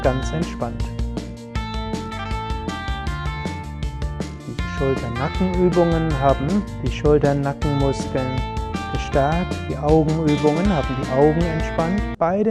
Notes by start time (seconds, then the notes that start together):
0.04 A#1 A#2 F4, kick, closed hi-hat
0.22 D4, kick, closed hi-hat
0.33 D2
0.42 A#1 A#3, snare, closed hi-hat
0.60 G1 D4, closed hi-hat
0.80 A1 A#4, kick, closed hi-hat
0.98 A#1 A#3, kick, closed hi-hat
1.17 D4, snare, closed hi-hat
1.36 A#3, closed hi-hat
1.55 A1 A3 A4, kick, closed hi-hat
1.74 E4, kick, closed hi-hat
1.84 G1
1.93 F1 C#4, snare, closed hi-hat
2.12 G1 E4 A4, closed hi-hat
2.19 G4
2.25 A4
2.31 A1 A4, kick, closed hi-hat
2.50 E1 C#4, kick, closed hi-hat
2.68 E4 G4, snare, closed hi-hat
2.88 C#2 C#4, kick, closed hi-hat
3.07 D2 D3 F4, kick, closed hi-hat
3.25 F4 A4, kick, closed hi-hat
3.36 D2
3.45 F2 D4, snare, closed hi-hat
3.64 D2 F4, closed hi-hat
3.83 C2 A4, kick, closed hi-hat
4.02 D2 D4, kick, closed hi-hat
4.20 F4, snare, closed hi-hat
4.40 D4, open hi-hat
4.58 F2 F3 F4, kick, closed hi-hat
4.77 F4, kick, closed hi-hat
4.87 E2
4.96 D2 C4, snare, closed hi-hat
5.15 E2 F4 A4, closed hi-hat
5.35 F2 G4, kick, closed hi-hat
5.44 A4
5.54 C2 C4, kick, closed hi-hat
5.72 F4 G4, snare, closed hi-hat
5.91 A#1 A#2, kick, closed hi-hat
6.10 A#1 A#2 F4, kick, closed hi-hat
6.29 D4, kick, closed hi-hat
6.39 D2
6.48 A#1 A#3, snare, closed hi-hat
6.67 G1 D4, closed hi-hat
6.86 A1 A#4, kick, closed hi-hat
7.05 A#1 A#3, kick, closed hi-hat
7.24 D4, snare, closed hi-hat
7.43 A#3, closed hi-hat
7.62 A1 A2 A4, kick, closed hi-hat
7.80 E4, kick, closed hi-hat
7.91 G1
8.00 F1 C#4, snare, closed hi-hat
8.17 G1 E4 A4, closed hi-hat
8.38 A1 A4, kick, closed hi-hat
8.57 E1 C#4, kick, closed hi-hat
8.74 D4 G4, snare, closed hi-hat
8.85 E4
8.94 C#2 C#4, kick, closed hi-hat
9.12 D2 D3 F4, kick, closed hi-hat
9.32 F4, kick, closed hi-hat
9.42 D2
9.51 F2 D4, snare, closed hi-hat
9.70 D2 F4, closed hi-hat
9.89 C2 A4, kick, snare
10.08 D2 D4, snare
10.27 D4 F4, snare
10.37 snare
10.46 D4, snare
10.55 snare
10.65 C2 C3 C4, kick, crash
10.83 E4, kick, closed hi-hat
10.93 A#1
11.02 A#3 G4, snare, closed hi-hat
11.21 C2 E4, closed hi-hat
11.41 G1 A3 G4, kick, closed hi-hat
11.59 A#1 E4, kick, closed hi-hat
11.78 A#3, snare, closed hi-hat
11.97 A#1 E4, kick, closed hi-hat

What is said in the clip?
ganz entspannt. Diese Schulter-Nackenübungen haben die Schulter-Nackenmuskeln gestärkt, die Augenübungen haben die Augen entspannt. Beide